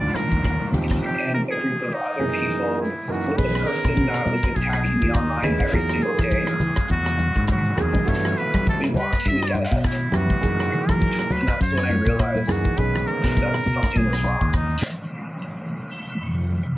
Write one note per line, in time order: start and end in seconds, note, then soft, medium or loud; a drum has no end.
0.00 0.12 D2 medium
0.00 0.48 F3 medium
0.00 0.48 D4 medium
0.00 0.49 D#4 medium
0.00 0.49 F4 medium
0.00 0.17 D5 loud
0.14 0.74 A#4 medium
0.14 cross-stick medium
0.14 ride medium
0.14 high conga medium
0.32 0.56 D#2 medium
0.32 kick medium
0.32 ride soft
0.44 kick medium
0.44 cross-stick medium
0.44 ride medium
0.61 high conga medium
0.72 0.98 D#2 medium
0.72 1.68 F3 medium
0.72 1.68 C4 medium
0.72 1.68 D#4 medium
0.72 1.69 G4 medium
0.72 ride medium
0.72 low conga medium
0.90 kick medium
0.90 cross-stick medium
0.90 ride medium
1.05 1.31 G4 medium
1.35 1.41 A#4 medium
1.51 1.95 G#4 medium
1.94 2.81 D#4 medium
2.19 2.83 F#2 medium
2.19 2.84 E3 medium
2.19 2.83 A#3 medium
2.19 2.84 D#4 medium
2.19 2.84 G#4 medium
2.81 3.13 E4 medium
3.08 3.30 F#2 medium
3.08 3.30 E3 medium
3.08 3.31 A#3 medium
3.08 3.31 D#4 medium
3.08 3.39 F#4 medium
3.08 3.31 A#4 medium
3.37 3.63 B1 loud
3.37 4.22 D#3 medium
3.37 4.22 B3 medium
3.37 4.23 C#4 medium
3.37 4.23 G#4 medium
3.37 3.69 B4 medium
3.37 kick medium
3.37 crash medium
3.55 cross-stick medium
3.55 closed hi-hat soft
3.67 4.57 A#4 medium
3.67 closed hi-hat medium
3.84 4.20 B2 medium
3.84 kick medium
3.84 cross-stick medium
3.84 closed hi-hat soft
3.97 kick loud
3.97 closed hi-hat medium
3.97 high conga medium
4.14 cross-stick medium
4.14 closed hi-hat soft
4.26 4.40 B2 medium
4.26 closed hi-hat medium
4.26 high conga medium
4.43 kick medium
4.43 cross-stick medium
4.43 closed hi-hat soft
4.56 4.95 B1 medium
4.56 5.17 G#4 medium
4.56 kick medium
4.56 closed hi-hat medium
4.73 cross-stick medium
4.73 closed hi-hat soft
4.84 closed hi-hat medium
4.84 high conga medium
5.02 5.37 D#2 medium
5.02 kick medium
5.02 closed hi-hat soft
5.14 5.46 D#4 medium
5.14 kick loud
5.14 cross-stick medium
5.14 closed hi-hat medium
5.31 closed hi-hat soft
5.42 5.57 D#2 medium
5.42 5.65 D#3 medium
5.42 5.66 B3 medium
5.42 5.66 C#4 medium
5.42 5.76 E4 medium
5.42 5.66 G#4 medium
5.42 cross-stick medium
5.42 closed hi-hat medium
5.42 low conga medium
5.58 kick medium
5.58 closed hi-hat soft
5.58 high conga medium
5.72 5.98 E2 loud
5.72 6.58 F#3 medium
5.72 6.58 A#3 medium
5.72 6.58 D#4 medium
5.72 6.58 G#4 medium
5.72 6.04 A#4 medium
5.72 kick medium
5.72 closed hi-hat medium
5.89 cross-stick medium
5.89 closed hi-hat soft
6.01 6.90 G#4 medium
6.01 closed hi-hat medium
6.18 6.54 E3 medium
6.18 kick medium
6.18 cross-stick medium
6.18 closed hi-hat soft
6.30 kick loud
6.30 closed hi-hat medium
6.30 high conga medium
6.46 cross-stick medium
6.46 closed hi-hat soft
6.60 6.75 E3 medium
6.60 closed hi-hat medium
6.60 high conga medium
6.60 low conga medium
6.76 kick medium
6.76 cross-stick medium
6.76 closed hi-hat soft
6.88 7.29 E2 medium
6.88 7.46 F#4 loud
6.88 kick medium
6.88 closed hi-hat medium
7.06 cross-stick medium
7.06 closed hi-hat soft
7.19 closed hi-hat medium
7.19 high conga medium
7.35 7.72 G#2 medium
7.35 kick medium
7.35 closed hi-hat soft
7.48 7.83 F#4 medium
7.48 kick loud
7.48 cross-stick medium
7.48 closed hi-hat medium
7.65 closed hi-hat soft
7.76 7.92 E2 medium
7.76 7.99 F#3 medium
7.76 8.00 A#3 medium
7.76 8.00 D#4 medium
7.76 8.00 G#4 medium
7.76 cross-stick medium
7.76 closed hi-hat medium
7.76 low conga medium
7.81 8.10 G#4 medium
7.94 kick medium
7.94 closed hi-hat soft
7.94 high conga medium
8.04 8.33 G2 loud
8.04 8.91 B3 medium
8.04 8.92 E4 medium
8.04 8.91 F#4 medium
8.04 8.91 A4 medium
8.04 kick medium
8.04 closed hi-hat medium
8.09 8.39 C#5 medium
8.24 cross-stick medium
8.24 closed hi-hat soft
8.38 8.67 B4 medium
8.38 closed hi-hat medium
8.54 8.90 G3 medium
8.54 kick medium
8.54 cross-stick medium
8.54 closed hi-hat soft
8.65 8.82 A4 medium
8.65 kick loud
8.65 closed hi-hat medium
8.65 high conga medium
8.83 cross-stick medium
8.83 closed hi-hat soft
8.94 9.10 G3 medium
8.94 closed hi-hat medium
8.94 high conga medium
8.94 low conga medium
8.98 9.24 B4 medium
9.13 kick medium
9.13 cross-stick medium
9.13 closed hi-hat soft
9.26 9.64 G2 medium
9.26 9.54 E5 loud
9.26 kick medium
9.26 closed hi-hat medium
9.42 cross-stick medium
9.42 closed hi-hat soft
9.54 closed hi-hat medium
9.54 high conga medium
9.71 10.07 B2 medium
9.71 kick medium
9.71 closed hi-hat soft
9.84 10.18 E4 medium
9.84 kick loud
9.84 cross-stick medium
9.84 closed hi-hat medium
10.00 closed hi-hat soft
10.12 10.27 F#2 medium
10.12 10.35 F#3 medium
10.12 10.35 B3 medium
10.12 10.35 E4 medium
10.12 10.35 G4 medium
10.12 cross-stick medium
10.12 closed hi-hat medium
10.12 low conga medium
10.16 10.92 F#4 medium
10.30 kick medium
10.30 closed hi-hat soft
10.30 high conga medium
10.41 10.68 F#2 loud
10.41 11.26 E3 medium
10.41 11.27 A#3 medium
10.41 11.27 D#4 medium
10.41 11.27 G#4 medium
10.41 kick medium
10.41 closed hi-hat medium
10.60 cross-stick medium
10.60 closed hi-hat soft
10.73 closed hi-hat medium
10.89 11.24 F#3 medium
10.89 11.33 A#4 loud
10.89 kick medium
10.89 cross-stick medium
10.89 closed hi-hat soft
11.01 kick loud
11.01 closed hi-hat medium
11.01 high conga medium
11.18 cross-stick medium
11.18 closed hi-hat soft
11.30 11.44 F#3 medium
11.30 11.61 B4 medium
11.30 closed hi-hat medium
11.30 low conga medium
11.48 kick medium
11.48 cross-stick medium
11.48 closed hi-hat soft
11.60 11.99 F#2 medium
11.60 12.22 C#5 loud
11.60 kick medium
11.60 closed hi-hat medium
11.77 cross-stick medium
11.77 closed hi-hat soft
11.89 closed hi-hat medium
11.89 high conga medium
12.05 12.42 A#2 medium
12.05 kick medium
12.05 closed hi-hat soft
12.05 low conga medium
12.19 12.53 E4 medium
12.19 kick loud
12.19 cross-stick medium
12.19 closed hi-hat medium
12.35 closed hi-hat soft
12.35 high conga medium
12.47 12.62 F#2 medium
12.47 12.70 E3 medium
12.47 12.70 A#3 medium
12.47 12.70 D#4 medium
12.47 12.70 G#4 medium
12.47 cross-stick medium
12.47 closed hi-hat medium
12.47 low conga medium
12.52 12.80 F#4 medium
12.64 kick medium
12.64 closed hi-hat soft
12.64 high conga medium
12.77 13.02 B1 loud
12.77 13.62 D#3 medium
12.77 13.62 B3 medium
12.77 13.62 C#4 medium
12.77 13.62 G#4 medium
12.77 13.09 B4 medium
12.77 kick medium
12.77 closed hi-hat medium
12.95 cross-stick medium
12.95 closed hi-hat soft
13.07 13.99 A#4 medium
13.07 closed hi-hat medium
13.24 13.59 B2 medium
13.24 kick medium
13.24 cross-stick medium
13.24 closed hi-hat soft
13.37 kick loud
13.37 closed hi-hat medium
13.37 high conga medium
13.54 cross-stick medium
13.54 closed hi-hat soft
13.66 13.80 B2 loud
13.66 closed hi-hat medium
13.66 high conga medium
13.66 low conga medium
13.83 kick medium
13.83 cross-stick medium
13.83 closed hi-hat soft
13.95 14.34 B1 medium
13.95 14.55 G#4 medium
13.95 kick medium
13.95 closed hi-hat medium
14.12 cross-stick medium
14.12 closed hi-hat soft
14.24 closed hi-hat medium
14.24 high conga medium
14.41 14.77 D#2 medium
14.41 kick medium
14.41 closed hi-hat soft
14.53 14.82 D#4 medium
14.53 kick loud
14.53 cross-stick medium
14.53 closed hi-hat medium
14.70 closed hi-hat soft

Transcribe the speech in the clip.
and a group of other people with the person that was attacking me online every single day. We walked to a dead end. And that's when I realized that something was wrong.